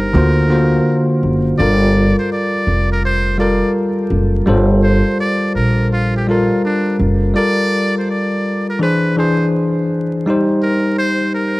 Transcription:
Already playing: G3 D#4 G4 A#4 C5
0.13 D2 D3 A#3 F4 F#4 C5
0.49 D3 A#3 F4 F#4 C5
1.23 F#1
1.58 G1 G3 F4 A4 A#4 D5
2.19 C5
2.32 D5
2.67 F1
2.92 A#4
3.05 C5
3.38 G3 F4 A4 A#4 D5
4.11 F#1
4.46 G1 G3 F4 A4 C5
4.83 C5
5.20 D5
5.55 A#1 A#4
5.93 F4
6.16 G4
6.27 G3 F4 A4 A#4
6.65 D4
6.99 F#1
7.34 G3 F4 A4 A#4 D5
7.98 C5
8.10 D5
8.70 A#4
8.79 E3 D4 G#4 B4 C5
9.17 E3 D4 G#4 C5
10.26 G3 D#4 G4 C5
10.62 A#4
10.98 C5
11.35 A#4

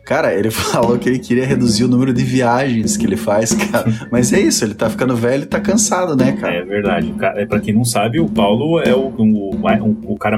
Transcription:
0.49 high conga
0.67 high conga
0.83 high conga
1.17 high conga
1.34 high conga
1.50 high conga
1.67 high conga
1.83 high conga
2.00 high conga
2.16 high conga
2.33 high conga
2.50 high conga
2.67 high conga
2.84 high conga
3.00 high conga
3.16 high conga
3.34 high conga
3.51 high conga
3.84 high conga
4.01 high conga
4.17 high conga
4.34 high conga
4.51 high conga
4.68 high conga
4.84 high conga
5.01 high conga
5.17 high conga
5.35 high conga
5.52 high conga
5.67 high conga
5.85 high conga
6.02 high conga
6.19 high conga
6.53 high conga
6.70 high conga
6.85 high conga
7.01 high conga
7.18 high conga
7.35 high conga
7.52 high conga
7.68 high conga
7.85 high conga
8.01 high conga
8.18 high conga
8.36 high conga
8.52 high conga
8.69 high conga
8.85 high conga
9.18 high conga
9.36 high conga
9.52 high conga
9.69 high conga
9.85 high conga
10.03 high conga

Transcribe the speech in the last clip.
Cara, ele falou que ele queria reduzir o número de viagens que ele faz, cara. Mas é isso, ele tá ficando velho e tá cansado, né, cara? É verdade. O cara, é, pra quem não sabe, o Paulo é o, o, o, o cara